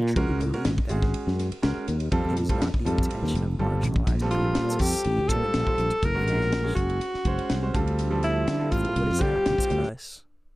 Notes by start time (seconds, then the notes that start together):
Already playing: A#2
0.16 C#2 G#3 C#4 F#4 A#4, kick, ride
0.29 C#2
0.41 F#4 G#4, hi-hat pedal, ride
0.53 G#3 C#4 F#4 A#4, ride
0.65 G#1 F#4 B4, snare, ride
0.78 muted fretless electric bass stroke, kick
0.89 G#1 G#3 C#4 F#4 G#4, hi-hat pedal, ride
1.02 kick, snare
1.14 muted fretless electric bass stroke, ride
1.27 F#2, snare
1.39 snare, hi-hat pedal, ride
1.51 F#4 A#4, muted fretless electric bass stroke, ride
1.62 C#2 G#3 C#4 F#4 A#4, snare, ride
1.77 muted fretless electric bass stroke
1.88 D#2 F#4 A#4, hi-hat pedal, ride
2.00 ride
2.12 F2 G3 C4 F4 A4, kick, ride
2.25 F2
2.36 F4 A4, hi-hat pedal, ride
2.49 G3 C4 F4 A4, kick, ride
2.61 F2 F4 G4, snare, ride
2.74 muted fretless electric bass stroke, kick
2.85 F2 G3 C4 F4 A4, hi-hat pedal, ride
2.98 kick
3.10 ride
3.22 D#2, snare
3.34 F1, hi-hat pedal, ride
3.47 F4 A4
3.59 G1 G3 C4 F4 A4, high tom
3.83 A1 F4 G4, hi-hat pedal, mid tom
3.96 kick
4.07 A#1, kick, hi-hat pedal, ride
4.20 G3 C4 F4 A4, snare
4.31 F4, hi-hat pedal, ride
4.55 A#2, snare, hi-hat pedal, ride
4.69 G3 C4 F4 A4
4.79 F2 G4, kick, snare, hi-hat pedal, ride
4.93 ride
5.04 A1 F4 G4, hi-hat pedal, ride
5.18 D2
5.29 A#2 G3 C4 F4 A4, kick, hi-hat pedal, ride
5.54 A#1, snare, hi-hat pedal, ride
5.67 G3 C4 F4 C5, kick
5.78 A#1, hi-hat pedal, ride
5.91 F4 A4
6.03 F#1 A#4, kick, hi-hat pedal, ride
6.15 G#3 C#4 F#4 A#4
6.27 A#1, hi-hat pedal, ride
6.41 snare
6.52 snare, hi-hat pedal, ride
6.63 G#3 C#4 F#4 G#4
6.75 F#1 F#4, kick, hi-hat pedal, ride
6.89 ride
7.01 C5, hi-hat pedal, ride
7.14 muted fretless electric bass stroke, snare
7.25 F#1 G#3 C#4 F#4 C5, kick, hi-hat pedal, ride
7.39 ride
7.49 C2, snare, hi-hat pedal, ride
7.63 G#3 C#4 F#4 C5
7.74 D2 G3 C4 F4 A4, kick, hi-hat pedal, ride
7.87 ride
7.99 hi-hat pedal, ride
8.10 F3 G3 C4 A4
8.23 E4, snare, hi-hat pedal, ride
8.47 D3, snare, hi-hat pedal, ride
8.59 G3 C4 F4 A4
8.71 A1 F4, kick, hi-hat pedal, ride
8.85 ride
8.96 C2 F4 A4, hi-hat pedal, ride
9.10 F2, snare
9.19 D3 G3 C4 F4 G4, kick, hi-hat pedal, ride
9.46 D2, snare, hi-hat pedal, ride
9.58 G3 C4 F4 C5, kick, snare
9.70 D2, hi-hat pedal, ride
9.81 F4 G4, snare